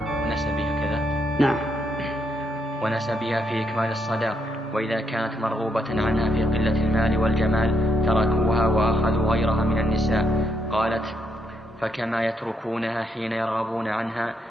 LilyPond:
<<
  \new Staff \with { instrumentName = "Pipe organ" } { \time 4/4 \key d \major \tempo 4 = 38 <d'' a'' d'''>2. r4 | <d, a, fis a d' fis'>1 | }
  \new Staff \with { instrumentName = "Pipe organ" } { \clef bass \time 4/4 \key d \major <d, d>4 cis4 a,4 cis4 | d,,1 | }
>>